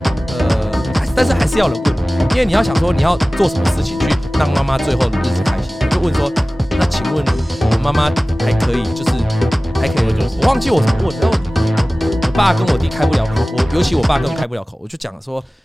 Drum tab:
CC |----------------|----------------|----------------|----------------|
HH |xxoxxxoxxxoxxxox|xxoxxxoxxxooxxox|xxoxxxoxxxoxxxox|xooxxxoxxxooxxox|
CP |x---x---x---x---|x---x---x---x---|x---x---x---x---|x---x---x---x---|
BD |o---o---o---o---|o---o---o-o-o---|o---o---o---o---|o---o---o-o-o---|

CC |x---------------|----------------|----------------|----------------|
HH |xxoxxxoxxxoxxxox|xxoxxxoxxxooxxox|xxoxxxoxxxoxxxox|xxoxxxoxxxooxxox|
CP |x---x---x---x---|x---x---x---x---|x---x---x---x---|x---x---x---x---|
BD |o---o---o---o---|o---o---o-o-o---|o---o---o---o---|o---o---o-o-o---|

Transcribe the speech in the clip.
呃，还但是还是要人问，因为你要想说你要做什么事情去让妈妈最后日子开心。我就问说，那请问我妈妈还可以，就是还可以？我忘记我怎么问，然后。我爸跟我弟开不了口，我尤其我爸更开不了口，我就讲说，